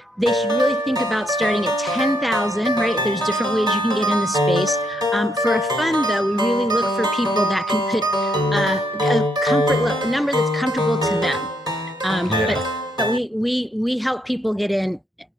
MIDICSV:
0, 0, Header, 1, 2, 480
1, 0, Start_track
1, 0, Key_signature, -2, "major"
1, 0, Tempo, 692841
1, 193, Time_signature, 4, 2, 24, 8
1, 1151, Tempo, 672646
1, 4991, Tempo, 660066
1, 9457, End_track
2, 0, Start_track
2, 0, Title_t, "Harpsichord"
2, 0, Program_c, 0, 6
2, 181, Note_on_c, 0, 46, 51
2, 185, Note_on_c, 0, 82, 60
2, 344, Note_off_c, 0, 46, 0
2, 345, Note_on_c, 0, 62, 41
2, 415, Note_on_c, 0, 74, 39
2, 444, Note_off_c, 0, 82, 0
2, 519, Note_off_c, 0, 62, 0
2, 663, Note_on_c, 0, 82, 40
2, 668, Note_on_c, 0, 53, 37
2, 679, Note_off_c, 0, 74, 0
2, 840, Note_off_c, 0, 53, 0
2, 891, Note_on_c, 0, 74, 45
2, 920, Note_off_c, 0, 82, 0
2, 983, Note_on_c, 0, 53, 38
2, 1150, Note_off_c, 0, 74, 0
2, 1152, Note_on_c, 0, 82, 44
2, 1153, Note_off_c, 0, 53, 0
2, 1154, Note_on_c, 0, 62, 43
2, 1301, Note_on_c, 0, 53, 40
2, 1321, Note_off_c, 0, 62, 0
2, 1386, Note_on_c, 0, 74, 39
2, 1404, Note_off_c, 0, 82, 0
2, 1474, Note_off_c, 0, 53, 0
2, 1622, Note_on_c, 0, 53, 41
2, 1622, Note_on_c, 0, 82, 46
2, 1639, Note_off_c, 0, 74, 0
2, 1791, Note_off_c, 0, 53, 0
2, 1860, Note_on_c, 0, 74, 44
2, 1874, Note_off_c, 0, 82, 0
2, 1943, Note_on_c, 0, 53, 39
2, 2089, Note_on_c, 0, 48, 47
2, 2089, Note_on_c, 0, 81, 64
2, 2099, Note_off_c, 0, 74, 0
2, 2101, Note_off_c, 0, 53, 0
2, 2249, Note_off_c, 0, 48, 0
2, 2256, Note_on_c, 0, 63, 40
2, 2333, Note_on_c, 0, 75, 41
2, 2346, Note_off_c, 0, 81, 0
2, 2423, Note_on_c, 0, 60, 39
2, 2426, Note_off_c, 0, 63, 0
2, 2581, Note_on_c, 0, 63, 41
2, 2584, Note_on_c, 0, 81, 45
2, 2588, Note_off_c, 0, 75, 0
2, 2589, Note_off_c, 0, 60, 0
2, 2748, Note_off_c, 0, 63, 0
2, 2752, Note_on_c, 0, 60, 42
2, 2833, Note_off_c, 0, 81, 0
2, 2837, Note_on_c, 0, 75, 44
2, 2901, Note_on_c, 0, 63, 41
2, 2913, Note_off_c, 0, 60, 0
2, 3059, Note_off_c, 0, 63, 0
2, 3066, Note_off_c, 0, 75, 0
2, 3066, Note_on_c, 0, 50, 51
2, 3071, Note_on_c, 0, 82, 68
2, 3217, Note_off_c, 0, 50, 0
2, 3219, Note_on_c, 0, 62, 41
2, 3302, Note_on_c, 0, 74, 43
2, 3316, Note_off_c, 0, 82, 0
2, 3386, Note_off_c, 0, 62, 0
2, 3542, Note_on_c, 0, 58, 43
2, 3542, Note_on_c, 0, 82, 50
2, 3553, Note_off_c, 0, 74, 0
2, 3710, Note_off_c, 0, 58, 0
2, 3795, Note_off_c, 0, 82, 0
2, 3796, Note_on_c, 0, 74, 49
2, 3869, Note_on_c, 0, 58, 42
2, 4030, Note_off_c, 0, 58, 0
2, 4032, Note_on_c, 0, 84, 67
2, 4034, Note_off_c, 0, 74, 0
2, 4034, Note_on_c, 0, 48, 54
2, 4189, Note_off_c, 0, 48, 0
2, 4200, Note_on_c, 0, 63, 44
2, 4272, Note_on_c, 0, 75, 45
2, 4287, Note_off_c, 0, 84, 0
2, 4366, Note_off_c, 0, 63, 0
2, 4521, Note_on_c, 0, 55, 45
2, 4523, Note_on_c, 0, 84, 49
2, 4525, Note_off_c, 0, 75, 0
2, 4685, Note_off_c, 0, 55, 0
2, 4748, Note_on_c, 0, 75, 46
2, 4770, Note_off_c, 0, 84, 0
2, 4834, Note_on_c, 0, 55, 45
2, 4987, Note_on_c, 0, 63, 49
2, 4990, Note_on_c, 0, 84, 54
2, 5001, Note_off_c, 0, 55, 0
2, 5002, Note_off_c, 0, 75, 0
2, 5144, Note_on_c, 0, 55, 46
2, 5157, Note_off_c, 0, 63, 0
2, 5223, Note_on_c, 0, 75, 52
2, 5241, Note_off_c, 0, 84, 0
2, 5313, Note_off_c, 0, 55, 0
2, 5466, Note_on_c, 0, 55, 48
2, 5467, Note_on_c, 0, 84, 55
2, 5474, Note_off_c, 0, 75, 0
2, 5632, Note_off_c, 0, 55, 0
2, 5702, Note_on_c, 0, 75, 50
2, 5716, Note_off_c, 0, 84, 0
2, 5782, Note_on_c, 0, 55, 48
2, 5935, Note_on_c, 0, 38, 64
2, 5935, Note_on_c, 0, 83, 75
2, 5944, Note_off_c, 0, 55, 0
2, 5944, Note_off_c, 0, 75, 0
2, 6097, Note_off_c, 0, 38, 0
2, 6098, Note_on_c, 0, 62, 48
2, 6173, Note_on_c, 0, 74, 51
2, 6196, Note_off_c, 0, 83, 0
2, 6274, Note_off_c, 0, 62, 0
2, 6413, Note_on_c, 0, 83, 50
2, 6414, Note_on_c, 0, 50, 47
2, 6436, Note_off_c, 0, 74, 0
2, 6592, Note_off_c, 0, 50, 0
2, 6675, Note_on_c, 0, 74, 52
2, 6676, Note_off_c, 0, 83, 0
2, 6753, Note_on_c, 0, 50, 50
2, 6904, Note_on_c, 0, 39, 64
2, 6906, Note_on_c, 0, 84, 78
2, 6914, Note_off_c, 0, 50, 0
2, 6915, Note_off_c, 0, 74, 0
2, 7064, Note_off_c, 0, 39, 0
2, 7067, Note_on_c, 0, 60, 51
2, 7151, Note_on_c, 0, 72, 54
2, 7161, Note_off_c, 0, 84, 0
2, 7238, Note_off_c, 0, 60, 0
2, 7381, Note_on_c, 0, 84, 60
2, 7383, Note_on_c, 0, 51, 49
2, 7402, Note_off_c, 0, 72, 0
2, 7553, Note_off_c, 0, 51, 0
2, 7626, Note_on_c, 0, 72, 58
2, 7636, Note_off_c, 0, 84, 0
2, 7706, Note_on_c, 0, 51, 49
2, 7864, Note_off_c, 0, 72, 0
2, 7865, Note_off_c, 0, 51, 0
2, 7881, Note_on_c, 0, 40, 66
2, 7881, Note_on_c, 0, 82, 78
2, 8028, Note_off_c, 0, 40, 0
2, 8031, Note_on_c, 0, 60, 53
2, 8107, Note_on_c, 0, 72, 54
2, 8124, Note_off_c, 0, 82, 0
2, 8196, Note_off_c, 0, 60, 0
2, 8352, Note_on_c, 0, 52, 52
2, 8352, Note_on_c, 0, 82, 53
2, 8359, Note_off_c, 0, 72, 0
2, 8518, Note_off_c, 0, 52, 0
2, 8600, Note_on_c, 0, 72, 51
2, 8602, Note_off_c, 0, 82, 0
2, 8668, Note_on_c, 0, 52, 46
2, 8827, Note_on_c, 0, 41, 69
2, 8829, Note_off_c, 0, 52, 0
2, 8832, Note_on_c, 0, 81, 74
2, 8835, Note_off_c, 0, 72, 0
2, 8985, Note_off_c, 0, 41, 0
2, 9000, Note_on_c, 0, 60, 50
2, 9069, Note_on_c, 0, 72, 58
2, 9086, Note_off_c, 0, 81, 0
2, 9165, Note_off_c, 0, 60, 0
2, 9311, Note_on_c, 0, 48, 53
2, 9315, Note_on_c, 0, 81, 59
2, 9323, Note_off_c, 0, 72, 0
2, 9457, Note_off_c, 0, 48, 0
2, 9457, Note_off_c, 0, 81, 0
2, 9457, End_track
0, 0, End_of_file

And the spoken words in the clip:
they should really think about starting at 10,000, right? There's different ways you can get in the space. Um, for a fund, though, we really look for people that can put uh, a comfort, a number that's comfortable to them. Um, yeah. But, but we, we, we help people get in